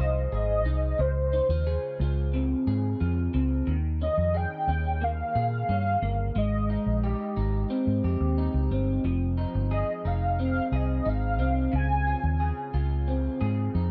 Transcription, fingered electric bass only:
0.00 C2
0.32 G#1
0.66 C2
0.99 C#2
1.49 D#2
2.00 C#2
2.67 G#2
3.01 F2
3.34 C#2
3.67 D#2
4.18 F2
4.67 D#2
5.35 A#2
5.69 G2
6.02 G1
6.36 G#1
6.86 A#1
7.37 G#1
7.87 G#2
8.04 F2
8.21 D#2
8.54 C#2
8.71 G1
9.04 F1
9.55 G1
10.05 F1
10.72 C2
11.06 G#1
11.40 C2
11.73 C#2
12.24 D#2
12.74 C#2
13.41 G#2
13.75 F2

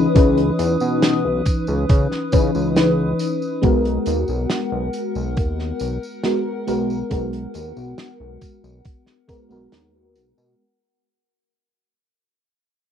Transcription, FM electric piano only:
Already playing: E3 C#4 D#4 B4
0.14 E3 C#4 D#4 B4
2.32 E3 C#4 D#4 B4
2.75 E3 C#4 D#4 B4
3.62 G#3 B3 F#4 A#4
6.24 G#3 B3 F#4 A#4
6.67 G#3 B3 F#4 A#4
7.10 G#3 B3 F#4 A#4
9.28 G#3 B3 F#4 A#4
9.49 G#3 B3 F#4 A#4

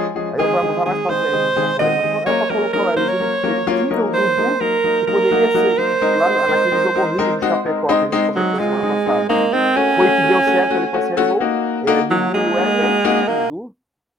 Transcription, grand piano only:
Already playing: G#5
0.15 F3 G#3 C#4 G#4
0.39 D#3 G#3 C4 G#4
0.62 D#3 G#3 C4 G#4
0.86 D#3 G#3 C4 G#4
1.09 D#3 G#3 C4 G#4
1.33 D#3 G#3 C4 G#4
1.56 D#3 G#3 C4 G#4
1.80 D#3 G#3 C4 F#4
2.03 D#3 G#3 C4 G#4
2.26 F#3 A#3 C#4 A#4
2.50 F#3 A#3 C#4 A#4
2.73 F#3 A#3 C#4 D#4
2.97 F#3 A#3 C#4 A#4
3.20 F#3 A#3 C#4 A#4
3.43 F#3 A#3 C#4 A#4
3.67 F#3 A#3 C#4 F4
3.90 F#3 A#3 D#4 A#4
4.37 F#3 A#3 D#4 A#4
4.61 F#3 A#3 D#4 A#4
4.84 F#3 A#3 D#4 A#4
5.08 F#3 A#3 D#4 A#4
5.31 F#3 A#3 D#4 F#4
5.54 F#3 A#3 D#4 F#4
5.78 F#3 A#3 D#4 A#4
6.01 G#3 C4 D#4 A#4
6.25 G#3 C4 D#4 F#4
6.48 G#3 C4 D#4 A#4
6.72 G#3 C4 D#4 A#4
6.95 G#3 C4 D#4 A#4
7.18 G#3 C4 D#4 A#4
7.42 G#3 C4 D#4 F#4
7.65 G#3 C4 D#4 A#4
7.89 G#3 C4 D#4
8.12 G#3 C4 D#4
8.36 G#3 C4 D#4
8.59 G#3 C4 F4
8.83 G#3 C4 D#4
9.06 G#3 C4 D#4
9.29 G#3 C4 D#4
9.53 G#3 C4 D#4
9.76 A3 C#4 F#4
10.00 A3 C#4 F#4
10.23 A3 C#4 F#4
10.47 A3 C#4 F#4
10.70 A3 C#4 F#4
10.94 A3 C#4 F#4
11.17 A3 C#4 F#4
11.40 A#3 D#4 F#4
11.87 A#3 D#4 F#4
12.11 A#3 D#4 F#4
12.34 A#3 D#4 G#4
12.58 A#3 D#4 F#4
12.81 A#3 D#4 F#4
13.05 A#3 D#4 F#4
13.28 A#3 D#4 F#4

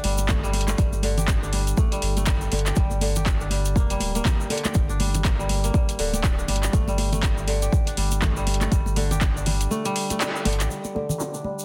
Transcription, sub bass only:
0.04 G1
0.78 G1
2.02 G1
2.52 G1
2.77 G1
3.76 F1
4.01 D1
4.75 G1
5.99 D1
6.49 G1
6.73 G1
7.97 G1
8.72 G1
10.45 G1
10.60 A1

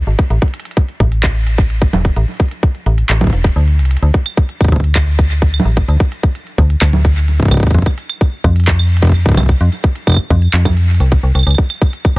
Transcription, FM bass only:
0.07 G#1
0.30 A1
1.00 A1
1.93 E1
2.17 A1
2.86 A1
3.10 A1
3.33 E1
3.56 D2
3.79 C2
4.03 D2
4.72 D2
5.65 A1
5.88 D2
6.58 D2
6.82 D2
7.51 C2
7.74 F2
8.44 F2
9.37 C2
9.61 F2
10.30 F2
10.54 F2
11.00 C2
11.23 C2
11.35 C2
11.47 C#2

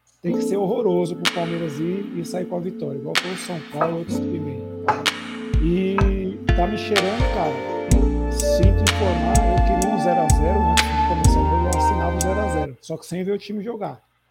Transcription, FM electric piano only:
0.26 F3 A#3 C4
0.32 D4 A4
4.07 G2 F3 A#3
4.12 C4 D4 A4
6.96 A#4 D5 F5
7.21 A4 C5
7.45 G4 A#4 A#5
7.69 F4 A4
7.88 F3 A#3 C4
7.94 D4 G#4
8.02 A4
11.22 F3 A#3 C4
11.27 D#4 G4

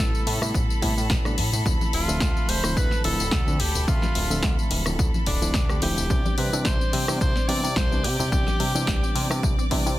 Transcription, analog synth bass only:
0.00 A1
0.27 A2
0.42 A2
0.54 A1
0.82 A2
0.97 A2
1.10 A1
1.38 A2
1.53 A2
1.66 D2
1.93 D1
2.08 D1
2.21 D2
2.49 D1
2.64 D1
2.77 D2
3.05 D1
3.20 D1
3.32 D2
3.60 D1
3.75 D1
3.88 D2
4.16 D1
4.31 D1
4.44 D2
4.71 D1
4.86 D1
4.99 D2
5.27 D1
5.42 D1
5.55 D2
5.82 D1
5.97 D1
6.10 C2
6.38 C3
6.53 C3
6.66 C2
6.93 C3
7.08 C3
7.21 C2
7.48 C3
7.63 C3
7.77 C2
8.04 C3
8.19 C3
8.32 C2
8.60 C3
8.75 C3
8.88 C2
9.15 C3
9.30 C3
9.43 C2
9.71 C3
9.86 C3

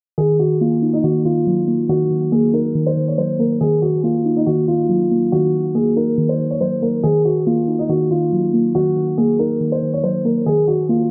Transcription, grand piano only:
0.18 G#4
0.39 F#4
0.61 F4
0.93 D#4
1.04 F#4
1.25 F4
1.89 F#4
2.32 G#4
2.54 A#4
2.87 C5
3.08 C#5
3.18 C5
3.39 A#4
3.61 G#4
3.82 F#4
4.04 F4
4.37 D#4
4.47 F#4
4.68 F4
5.32 F#4
5.75 G#4
5.97 A#4
6.29 C5
6.50 C#5
6.61 C5
6.82 A#4
7.03 G#4
7.25 F#4
7.47 F4
7.79 D#4
7.89 F#4
8.11 F4
8.75 F#4
9.18 G#4
9.39 A#4
9.72 C5
9.93 C#5
10.04 C5
10.25 A#4
10.46 G#4
10.68 F#4
10.89 F4

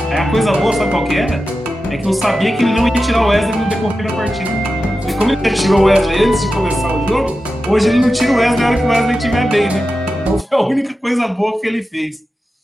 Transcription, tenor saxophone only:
0.00 E3
0.36 E3
0.56 D3
2.23 C3
2.41 D3
2.60 E3
2.98 A3
3.16 G3
3.36 E3
3.54 D#3
4.10 F3
4.29 C3
5.03 D3
5.52 E3
5.59 F#3
5.96 E3
6.15 G#3
6.51 E3
7.84 A2
8.14 B2
8.20 B2
8.45 D3
8.59 E3
8.69 C3
8.77 D3
9.20 C3
9.33 D3
9.57 E3
9.70 C3

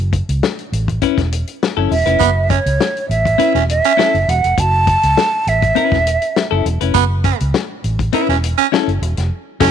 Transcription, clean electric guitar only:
1.02 C#4 E4 B4
1.77 C#4 E4 A4
2.06 C#4 E4 B4
3.38 C#4 E4 B4
3.97 C#4 E4 A4
5.75 C#4 E4 B4
6.51 C#4 E4 A4
6.81 C#4 E4 B4
8.13 C#4 E4 B4
8.72 C#4 E4 A4
9.60 C#4 E4 A4

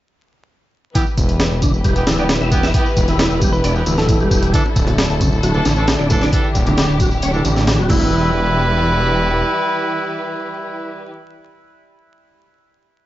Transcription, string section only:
0.95 E3 E4 G4 B4
4.53 D3 D4 A4
6.33 G4
7.89 E3 E4 G4 B4

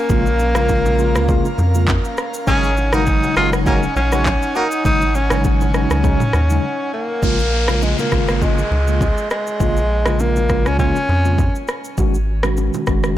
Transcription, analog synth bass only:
0.10 A#1
1.15 C#2
1.58 F2
2.47 G#1
3.37 F#1
3.96 A#1
4.85 G#1
5.91 C#2
6.34 D#2
7.23 A#1
8.12 G#1
8.71 C#2
9.60 A#1
10.66 C#2
11.09 F2
11.98 G#1
12.87 F#1

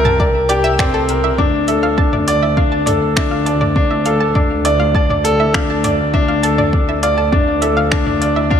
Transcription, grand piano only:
Already playing: C4 G4 A#4
0.20 A#4
0.49 G4
0.79 C4
1.10 A#4
1.39 D4
1.69 A4
1.98 D4
2.28 D5
2.57 D4
2.87 A4
3.16 D4
3.46 D5
3.76 D4
4.06 A4
4.35 D4
4.65 D5
4.95 D5
5.24 A4
5.54 D4
5.84 D5
6.14 D4
6.43 A4
6.74 D4
7.03 D5
7.32 D4
7.62 A4
7.92 D4
8.21 D5
8.50 D4

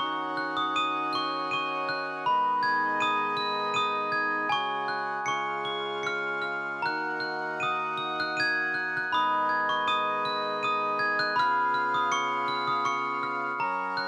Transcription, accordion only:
Already playing: C#4
0.00 D#3 F#4
2.26 G#3 B3 D#4
4.51 C#3 G#3 F#4
5.28 F4
6.84 D#3 A#3 F#4
9.14 G#3 B3 D#4
11.39 C#3 F4
13.60 F#3 C#4 A#4

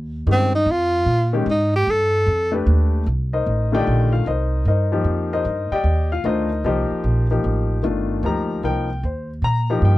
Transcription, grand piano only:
0.27 D#3 G#3 C#4 G4
1.33 D#3 G#3 C#4 G4
2.52 A3 D4 G4 B4
3.33 D#4 A#4 C5 D#5
3.72 D3 D#3 A3 F4 G4 D5 D#5 G5
4.13 F4 F5
4.27 D#4 A#4 C5 D#5
4.68 D#4 A#4 C5 D#5
4.92 F3 A#3 D#4 G4
5.33 D#4 A#4 C5 D#5
5.72 G4 D5 D#5 G5
6.12 F4 F5
6.25 D#3 A3 D4 D#4 F4 A#4 C5 D#5
6.65 F3 A#3 D#4 G4 A#4 C5 D#5
7.31 F3 A#3 D#4 G4
7.83 D#3 A3 D4 F4
8.24 F3 A#3 D#4 G4 A#5
8.63 F3 A#3 D#4 A#4 G5
9.05 C5
9.44 A#5
9.70 F3 A#3 D#4 G4
9.85 G5

